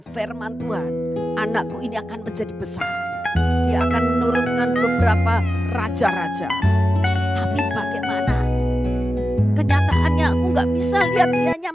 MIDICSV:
0, 0, Header, 1, 4, 480
1, 0, Start_track
1, 0, Key_signature, 4, "major"
1, 0, Tempo, 547945
1, 52, Time_signature, 3, 2, 24, 8
1, 10099, End_track
2, 0, Start_track
2, 0, Title_t, "Pedal steel guitar"
2, 0, Program_c, 0, 26
2, 2465, Note_on_c, 0, 77, 76
2, 2851, Note_off_c, 0, 77, 0
2, 2852, Note_on_c, 0, 80, 82
2, 2944, Note_off_c, 0, 80, 0
2, 2947, Note_on_c, 0, 78, 85
2, 3321, Note_off_c, 0, 78, 0
2, 3335, Note_on_c, 0, 76, 61
2, 3413, Note_off_c, 0, 76, 0
2, 3423, Note_on_c, 0, 76, 68
2, 3810, Note_off_c, 0, 76, 0
2, 3812, Note_on_c, 0, 80, 70
2, 3897, Note_off_c, 0, 80, 0
2, 3911, Note_on_c, 0, 78, 70
2, 4163, Note_off_c, 0, 78, 0
2, 4168, Note_on_c, 0, 77, 62
2, 4816, Note_off_c, 0, 77, 0
2, 4816, Note_on_c, 0, 75, 62
2, 5096, Note_off_c, 0, 75, 0
2, 5329, Note_on_c, 0, 80, 73
2, 5692, Note_off_c, 0, 80, 0
2, 5696, Note_on_c, 0, 83, 83
2, 5796, Note_off_c, 0, 83, 0
2, 5800, Note_on_c, 0, 81, 75
2, 6168, Note_on_c, 0, 78, 74
2, 6199, Note_off_c, 0, 81, 0
2, 6258, Note_off_c, 0, 78, 0
2, 6268, Note_on_c, 0, 78, 69
2, 6642, Note_off_c, 0, 78, 0
2, 6645, Note_on_c, 0, 81, 69
2, 6749, Note_off_c, 0, 81, 0
2, 6752, Note_on_c, 0, 80, 69
2, 7033, Note_off_c, 0, 80, 0
2, 7037, Note_on_c, 0, 78, 60
2, 7970, Note_off_c, 0, 78, 0
2, 8502, Note_on_c, 0, 80, 75
2, 8685, Note_off_c, 0, 80, 0
2, 8694, Note_on_c, 0, 83, 77
2, 9619, Note_off_c, 0, 83, 0
2, 9646, Note_on_c, 0, 83, 77
2, 9777, Note_on_c, 0, 78, 68
2, 9794, Note_off_c, 0, 83, 0
2, 9924, Note_off_c, 0, 78, 0
2, 9928, Note_on_c, 0, 80, 72
2, 10099, Note_off_c, 0, 80, 0
2, 10099, End_track
3, 0, Start_track
3, 0, Title_t, "Steel-string acoustic guitar"
3, 0, Program_c, 1, 25
3, 53, Note_on_c, 1, 40, 53
3, 525, Note_on_c, 1, 52, 52
3, 1017, Note_on_c, 1, 68, 56
3, 1484, Note_off_c, 1, 40, 0
3, 1487, Note_on_c, 1, 41, 54
3, 1490, Note_off_c, 1, 52, 0
3, 1977, Note_on_c, 1, 53, 53
3, 2451, Note_off_c, 1, 41, 0
3, 2459, Note_on_c, 1, 42, 55
3, 2485, Note_off_c, 1, 68, 0
3, 2734, Note_off_c, 1, 42, 0
3, 2738, Note_on_c, 1, 41, 45
3, 2912, Note_off_c, 1, 53, 0
3, 2937, Note_off_c, 1, 41, 0
3, 2942, Note_on_c, 1, 40, 50
3, 2946, Note_on_c, 1, 59, 44
3, 2947, Note_on_c, 1, 68, 54
3, 3214, Note_off_c, 1, 68, 0
3, 3217, Note_on_c, 1, 68, 48
3, 3418, Note_on_c, 1, 52, 46
3, 3679, Note_off_c, 1, 59, 0
3, 3689, Note_on_c, 1, 59, 41
3, 3888, Note_on_c, 1, 47, 51
3, 4165, Note_off_c, 1, 68, 0
3, 4175, Note_on_c, 1, 68, 48
3, 4349, Note_off_c, 1, 59, 0
3, 4351, Note_off_c, 1, 68, 0
3, 4372, Note_off_c, 1, 47, 0
3, 4373, Note_off_c, 1, 40, 0
3, 4376, Note_on_c, 1, 41, 60
3, 4377, Note_off_c, 1, 52, 0
3, 4386, Note_on_c, 1, 61, 45
3, 4391, Note_on_c, 1, 65, 56
3, 4646, Note_off_c, 1, 65, 0
3, 4657, Note_on_c, 1, 65, 48
3, 4857, Note_on_c, 1, 53, 50
3, 5139, Note_off_c, 1, 61, 0
3, 5142, Note_on_c, 1, 61, 45
3, 5602, Note_off_c, 1, 41, 0
3, 5612, Note_on_c, 1, 41, 50
3, 5792, Note_off_c, 1, 53, 0
3, 5792, Note_off_c, 1, 65, 0
3, 5795, Note_off_c, 1, 61, 0
3, 5802, Note_off_c, 1, 41, 0
3, 5805, Note_on_c, 1, 42, 59
3, 5815, Note_on_c, 1, 57, 49
3, 5824, Note_on_c, 1, 61, 42
3, 5829, Note_on_c, 1, 66, 49
3, 6088, Note_off_c, 1, 66, 0
3, 6092, Note_on_c, 1, 64, 50
3, 6187, Note_off_c, 1, 64, 0
3, 6187, Note_on_c, 1, 66, 43
3, 6290, Note_on_c, 1, 54, 59
3, 6564, Note_off_c, 1, 57, 0
3, 6575, Note_on_c, 1, 57, 42
3, 6773, Note_on_c, 1, 49, 51
3, 7050, Note_off_c, 1, 61, 0
3, 7061, Note_on_c, 1, 61, 46
3, 7226, Note_off_c, 1, 42, 0
3, 7228, Note_off_c, 1, 54, 0
3, 7230, Note_off_c, 1, 49, 0
3, 7234, Note_off_c, 1, 61, 0
3, 7248, Note_on_c, 1, 47, 52
3, 7251, Note_off_c, 1, 66, 0
3, 7253, Note_off_c, 1, 57, 0
3, 7257, Note_on_c, 1, 59, 52
3, 7262, Note_on_c, 1, 63, 45
3, 7269, Note_on_c, 1, 68, 56
3, 7523, Note_off_c, 1, 68, 0
3, 7527, Note_on_c, 1, 68, 43
3, 7748, Note_on_c, 1, 54, 51
3, 8027, Note_off_c, 1, 59, 0
3, 8030, Note_on_c, 1, 59, 41
3, 8211, Note_off_c, 1, 47, 0
3, 8212, Note_on_c, 1, 42, 49
3, 8498, Note_off_c, 1, 63, 0
3, 8512, Note_on_c, 1, 63, 43
3, 8667, Note_off_c, 1, 68, 0
3, 8669, Note_off_c, 1, 42, 0
3, 8677, Note_off_c, 1, 54, 0
3, 8680, Note_off_c, 1, 63, 0
3, 8708, Note_on_c, 1, 40, 55
3, 8711, Note_off_c, 1, 59, 0
3, 8715, Note_on_c, 1, 59, 42
3, 8717, Note_on_c, 1, 68, 50
3, 8969, Note_off_c, 1, 68, 0
3, 8980, Note_on_c, 1, 68, 51
3, 9170, Note_on_c, 1, 52, 50
3, 9458, Note_off_c, 1, 59, 0
3, 9462, Note_on_c, 1, 59, 37
3, 9656, Note_on_c, 1, 47, 53
3, 9937, Note_off_c, 1, 68, 0
3, 9947, Note_on_c, 1, 68, 49
3, 10099, Note_off_c, 1, 40, 0
3, 10099, Note_off_c, 1, 47, 0
3, 10099, Note_off_c, 1, 52, 0
3, 10099, Note_off_c, 1, 59, 0
3, 10099, Note_off_c, 1, 68, 0
3, 10099, End_track
4, 0, Start_track
4, 0, Title_t, "Fretless electric bass"
4, 0, Program_c, 2, 35
4, 2935, Note_on_c, 2, 40, 66
4, 3860, Note_off_c, 2, 40, 0
4, 4374, Note_on_c, 2, 41, 69
4, 5299, Note_off_c, 2, 41, 0
4, 5807, Note_on_c, 2, 42, 71
4, 6736, Note_off_c, 2, 42, 0
4, 7248, Note_on_c, 2, 35, 75
4, 8176, Note_off_c, 2, 35, 0
4, 8215, Note_on_c, 2, 44, 63
4, 8466, Note_off_c, 2, 44, 0
4, 8481, Note_on_c, 2, 42, 61
4, 8667, Note_off_c, 2, 42, 0
4, 8684, Note_on_c, 2, 40, 64
4, 9614, Note_off_c, 2, 40, 0
4, 10099, End_track
0, 0, End_of_file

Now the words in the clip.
firman Tuhan, anakku ini akan menjadi besar. Dia akan menurunkan beberapa raja-raja. Tapi bagaimana? Kenyataannya aku gak bisa lihat dianya